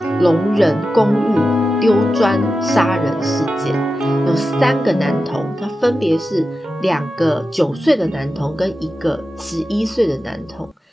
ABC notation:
X:1
M:5/8
L:1/16
Q:1/4=114
K:C#m
V:1 name="Flugelhorn"
F4 A2 B2 G2- | G4 B2 c2 E2- | E4 G2 F4 | E8 E2 |
F2 G4 B4 | c8 z2 | c8- c2- | c8- c2 |]
V:2 name="Celesta"
z6 E4- | E2 z2 C4 F2- | F2 B d e4 F2- | F2 z6 G2- |
G2 z8 | z8 z2 | z8 z2 | z8 z2 |]
V:3 name="Tine electric piano"
C2 A2 C2 A2 C2 | B2 B,2 G4 B,2 | C2 A2 C2 A2 C2 | G2 G,2 G4 B,2 |
C2 G2 C2 G2 C2 | ^A2 ^A,2 =G4 A,2 | [CEGc]8- [CEGc]2- | [CEGc]8- [CEGc]2 |]
V:4 name="Vibraphone"
C8- C2 | B,8- B,2 | C8- C2 | C8 z2 |
z8 z2 | z8 z2 | z8 z2 | z8 z2 |]
V:5 name="Harmonium"
E8- E2 | E8- E2- | E8- E2 | E8- E2 |
z8 z2 | z8 z2 | z8 z2 | z8 z2 |]
V:6 name="Harmonium" clef=bass
[C,A,]8- [C,A,]2 | [G,D]8- [G,D]2 | [C,A,]8- [C,A,]2 | [C,E,]8- [C,E,]2 |
z8 z2 | z8 z2 | z8 z2 | z8 z2 |]
V:7 name="Bass clarinet" clef=bass
A,,4 A,,2 z C,2 z | G,,4 G,,2 z G,,2 z | A,,4 A,,2 z C,2 z | C,4 C,2 z F,2 z |
C,2 z2 G,,3 C,3 | D,2 z2 ^A,,3 D,3 | C,,8- C,,2- | C,,8- C,,2 |]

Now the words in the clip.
龙仁公寓丢砖杀人事件，有三个男童，他分别是两个九岁的男童跟一个十一岁的男童。